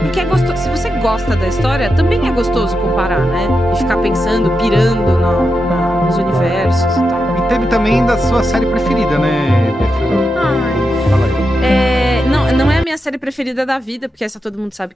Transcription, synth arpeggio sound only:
0, 0, Header, 1, 2, 480
1, 0, Start_track
1, 0, Key_signature, -1, "major"
1, 0, Tempo, 631579
1, 1454, Time_signature, 4, 2, 24, 8
1, 9757, End_track
2, 0, Start_track
2, 0, Title_t, "Synth arpeggio sound"
2, 0, Program_c, 0, 84
2, 12, Note_on_c, 0, 52, 76
2, 132, Note_off_c, 0, 52, 0
2, 251, Note_on_c, 0, 48, 100
2, 324, Note_off_c, 0, 48, 0
2, 492, Note_on_c, 0, 41, 100
2, 671, Note_off_c, 0, 41, 0
2, 731, Note_on_c, 0, 52, 76
2, 851, Note_off_c, 0, 52, 0
2, 970, Note_on_c, 0, 41, 99
2, 1043, Note_off_c, 0, 41, 0
2, 1209, Note_on_c, 0, 45, 102
2, 1330, Note_off_c, 0, 45, 0
2, 1450, Note_on_c, 0, 41, 98
2, 1630, Note_off_c, 0, 41, 0
2, 1691, Note_on_c, 0, 60, 74
2, 1764, Note_off_c, 0, 60, 0
2, 1930, Note_on_c, 0, 53, 74
2, 2110, Note_off_c, 0, 53, 0
2, 2171, Note_on_c, 0, 52, 73
2, 2291, Note_off_c, 0, 52, 0
2, 2410, Note_on_c, 0, 48, 98
2, 2483, Note_off_c, 0, 48, 0
2, 2650, Note_on_c, 0, 41, 105
2, 2830, Note_off_c, 0, 41, 0
2, 2890, Note_on_c, 0, 60, 78
2, 2963, Note_off_c, 0, 60, 0
2, 3129, Note_on_c, 0, 53, 76
2, 3310, Note_off_c, 0, 53, 0
2, 3371, Note_on_c, 0, 52, 81
2, 3491, Note_off_c, 0, 52, 0
2, 3610, Note_on_c, 0, 48, 102
2, 3683, Note_off_c, 0, 48, 0
2, 3851, Note_on_c, 0, 41, 102
2, 4031, Note_off_c, 0, 41, 0
2, 4096, Note_on_c, 0, 60, 74
2, 4166, Note_off_c, 0, 60, 0
2, 4332, Note_on_c, 0, 53, 82
2, 4511, Note_off_c, 0, 53, 0
2, 4573, Note_on_c, 0, 52, 79
2, 4692, Note_off_c, 0, 52, 0
2, 4810, Note_on_c, 0, 48, 102
2, 4883, Note_off_c, 0, 48, 0
2, 5052, Note_on_c, 0, 41, 105
2, 5231, Note_off_c, 0, 41, 0
2, 5293, Note_on_c, 0, 60, 83
2, 5365, Note_off_c, 0, 60, 0
2, 5534, Note_on_c, 0, 53, 75
2, 5712, Note_off_c, 0, 53, 0
2, 5775, Note_on_c, 0, 52, 74
2, 5893, Note_off_c, 0, 52, 0
2, 6014, Note_on_c, 0, 48, 102
2, 6085, Note_off_c, 0, 48, 0
2, 6255, Note_on_c, 0, 41, 99
2, 6432, Note_off_c, 0, 41, 0
2, 6492, Note_on_c, 0, 60, 79
2, 6564, Note_off_c, 0, 60, 0
2, 6732, Note_on_c, 0, 53, 79
2, 6911, Note_off_c, 0, 53, 0
2, 6969, Note_on_c, 0, 52, 77
2, 7090, Note_off_c, 0, 52, 0
2, 7207, Note_on_c, 0, 43, 101
2, 7281, Note_off_c, 0, 43, 0
2, 7448, Note_on_c, 0, 36, 104
2, 7629, Note_off_c, 0, 36, 0
2, 7687, Note_on_c, 0, 55, 76
2, 7762, Note_off_c, 0, 55, 0
2, 7929, Note_on_c, 0, 48, 75
2, 8110, Note_off_c, 0, 48, 0
2, 8168, Note_on_c, 0, 46, 80
2, 8289, Note_off_c, 0, 46, 0
2, 8407, Note_on_c, 0, 43, 103
2, 8482, Note_off_c, 0, 43, 0
2, 8650, Note_on_c, 0, 36, 100
2, 8830, Note_off_c, 0, 36, 0
2, 8892, Note_on_c, 0, 55, 78
2, 8964, Note_off_c, 0, 55, 0
2, 9132, Note_on_c, 0, 48, 86
2, 9311, Note_off_c, 0, 48, 0
2, 9375, Note_on_c, 0, 46, 77
2, 9493, Note_off_c, 0, 46, 0
2, 9612, Note_on_c, 0, 43, 99
2, 9684, Note_off_c, 0, 43, 0
2, 9757, End_track
0, 0, End_of_file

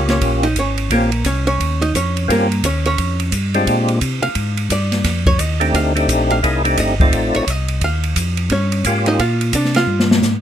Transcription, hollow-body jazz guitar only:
0, 0, Header, 1, 2, 480
1, 0, Start_track
1, 0, Tempo, 345423
1, 1258, Time_signature, 4, 2, 24, 8
1, 14466, End_track
2, 0, Start_track
2, 0, Title_t, "Hollow-body jazz guitar"
2, 0, Program_c, 0, 26
2, 132, Note_on_c, 0, 61, 67
2, 136, Note_on_c, 0, 73, 76
2, 601, Note_on_c, 0, 63, 73
2, 603, Note_on_c, 0, 75, 84
2, 738, Note_off_c, 0, 73, 0
2, 739, Note_off_c, 0, 61, 0
2, 772, Note_off_c, 0, 75, 0
2, 774, Note_off_c, 0, 63, 0
2, 817, Note_on_c, 0, 73, 69
2, 825, Note_on_c, 0, 61, 59
2, 1245, Note_off_c, 0, 73, 0
2, 1249, Note_off_c, 0, 61, 0
2, 1281, Note_on_c, 0, 58, 45
2, 1289, Note_on_c, 0, 70, 54
2, 1718, Note_off_c, 0, 58, 0
2, 1718, Note_off_c, 0, 70, 0
2, 1753, Note_on_c, 0, 61, 71
2, 1754, Note_on_c, 0, 73, 76
2, 2023, Note_off_c, 0, 73, 0
2, 2026, Note_off_c, 0, 61, 0
2, 2041, Note_on_c, 0, 61, 70
2, 2043, Note_on_c, 0, 73, 89
2, 2521, Note_on_c, 0, 63, 68
2, 2528, Note_on_c, 0, 75, 78
2, 2651, Note_off_c, 0, 73, 0
2, 2653, Note_off_c, 0, 61, 0
2, 2694, Note_off_c, 0, 63, 0
2, 2694, Note_off_c, 0, 75, 0
2, 2719, Note_on_c, 0, 73, 76
2, 2729, Note_on_c, 0, 61, 61
2, 3155, Note_off_c, 0, 73, 0
2, 3160, Note_off_c, 0, 61, 0
2, 3210, Note_on_c, 0, 58, 50
2, 3219, Note_on_c, 0, 70, 49
2, 3643, Note_off_c, 0, 58, 0
2, 3643, Note_off_c, 0, 70, 0
2, 3682, Note_on_c, 0, 73, 89
2, 3692, Note_on_c, 0, 61, 68
2, 3962, Note_off_c, 0, 73, 0
2, 3967, Note_off_c, 0, 61, 0
2, 3978, Note_on_c, 0, 73, 88
2, 3988, Note_on_c, 0, 61, 70
2, 4581, Note_off_c, 0, 73, 0
2, 4586, Note_off_c, 0, 61, 0
2, 5871, Note_on_c, 0, 77, 100
2, 6487, Note_off_c, 0, 77, 0
2, 6558, Note_on_c, 0, 74, 74
2, 7274, Note_off_c, 0, 74, 0
2, 7321, Note_on_c, 0, 73, 99
2, 7514, Note_off_c, 0, 73, 0
2, 7514, Note_on_c, 0, 75, 84
2, 7985, Note_off_c, 0, 75, 0
2, 7997, Note_on_c, 0, 77, 86
2, 8433, Note_off_c, 0, 77, 0
2, 8774, Note_on_c, 0, 77, 94
2, 9378, Note_off_c, 0, 77, 0
2, 9449, Note_on_c, 0, 75, 86
2, 10160, Note_off_c, 0, 75, 0
2, 10229, Note_on_c, 0, 73, 83
2, 10426, Note_off_c, 0, 73, 0
2, 10426, Note_on_c, 0, 75, 82
2, 10880, Note_off_c, 0, 75, 0
2, 10899, Note_on_c, 0, 77, 85
2, 11324, Note_off_c, 0, 77, 0
2, 11834, Note_on_c, 0, 61, 63
2, 11842, Note_on_c, 0, 73, 81
2, 12552, Note_off_c, 0, 61, 0
2, 12552, Note_off_c, 0, 73, 0
2, 12609, Note_on_c, 0, 63, 77
2, 12617, Note_on_c, 0, 75, 91
2, 12776, Note_off_c, 0, 63, 0
2, 12778, Note_off_c, 0, 75, 0
2, 12783, Note_on_c, 0, 65, 79
2, 12787, Note_on_c, 0, 77, 81
2, 13224, Note_off_c, 0, 77, 0
2, 13226, Note_off_c, 0, 65, 0
2, 13270, Note_on_c, 0, 74, 72
2, 13279, Note_on_c, 0, 62, 60
2, 13554, Note_off_c, 0, 74, 0
2, 13559, Note_off_c, 0, 62, 0
2, 13565, Note_on_c, 0, 77, 102
2, 13570, Note_on_c, 0, 65, 84
2, 14006, Note_off_c, 0, 77, 0
2, 14010, Note_off_c, 0, 65, 0
2, 14466, End_track
0, 0, End_of_file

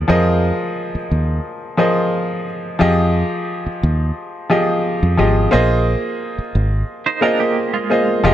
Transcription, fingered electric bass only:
0, 0, Header, 1, 3, 480
1, 0, Start_track
1, 0, Tempo, 679502
1, 64, Time_signature, 4, 2, 24, 8
1, 5890, End_track
2, 0, Start_track
2, 0, Title_t, "Fingered electric bass"
2, 0, Program_c, 0, 33
2, 69, Note_on_c, 0, 41, 92
2, 357, Note_off_c, 0, 41, 0
2, 787, Note_on_c, 0, 39, 71
2, 979, Note_off_c, 0, 39, 0
2, 1988, Note_on_c, 0, 41, 97
2, 2277, Note_off_c, 0, 41, 0
2, 2708, Note_on_c, 0, 39, 84
2, 2900, Note_off_c, 0, 39, 0
2, 3551, Note_on_c, 0, 41, 79
2, 3645, Note_off_c, 0, 41, 0
2, 3670, Note_on_c, 0, 32, 79
2, 3861, Note_off_c, 0, 32, 0
2, 3913, Note_on_c, 0, 34, 90
2, 4200, Note_off_c, 0, 34, 0
2, 4627, Note_on_c, 0, 32, 85
2, 4819, Note_off_c, 0, 32, 0
2, 5825, Note_on_c, 0, 29, 93
2, 5890, Note_off_c, 0, 29, 0
2, 5890, End_track
3, 0, Start_track
3, 0, Title_t, "Muted fingered electric bass strokes"
3, 670, Note_on_c, 9, 29, 46
3, 741, Note_off_c, 9, 29, 0
3, 2588, Note_on_c, 9, 29, 47
3, 2659, Note_off_c, 9, 29, 0
3, 4510, Note_on_c, 9, 29, 46
3, 4581, Note_off_c, 9, 29, 0
3, 5890, End_track
0, 0, End_of_file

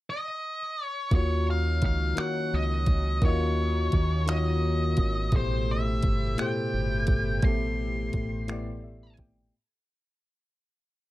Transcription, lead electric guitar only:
0, 0, Header, 1, 2, 480
1, 0, Start_track
1, 0, Tempo, 701754
1, 762, Time_signature, 6, 3, 24, 8
1, 7598, End_track
2, 0, Start_track
2, 0, Title_t, "Lead electric guitar"
2, 0, Program_c, 0, 29
2, 67, Note_on_c, 0, 75, 75
2, 574, Note_off_c, 0, 75, 0
2, 574, Note_on_c, 0, 73, 75
2, 783, Note_off_c, 0, 73, 0
2, 786, Note_on_c, 0, 73, 78
2, 998, Note_off_c, 0, 73, 0
2, 1029, Note_on_c, 0, 77, 76
2, 1262, Note_off_c, 0, 77, 0
2, 1269, Note_on_c, 0, 77, 72
2, 1502, Note_off_c, 0, 77, 0
2, 1506, Note_on_c, 0, 78, 75
2, 1741, Note_off_c, 0, 78, 0
2, 1744, Note_on_c, 0, 75, 79
2, 2220, Note_off_c, 0, 75, 0
2, 2222, Note_on_c, 0, 73, 84
2, 2905, Note_off_c, 0, 73, 0
2, 2937, Note_on_c, 0, 75, 77
2, 3663, Note_off_c, 0, 75, 0
2, 3666, Note_on_c, 0, 72, 94
2, 3901, Note_off_c, 0, 72, 0
2, 3908, Note_on_c, 0, 76, 96
2, 4370, Note_off_c, 0, 76, 0
2, 4373, Note_on_c, 0, 79, 83
2, 5094, Note_on_c, 0, 84, 96
2, 5109, Note_off_c, 0, 79, 0
2, 6260, Note_off_c, 0, 84, 0
2, 7598, End_track
0, 0, End_of_file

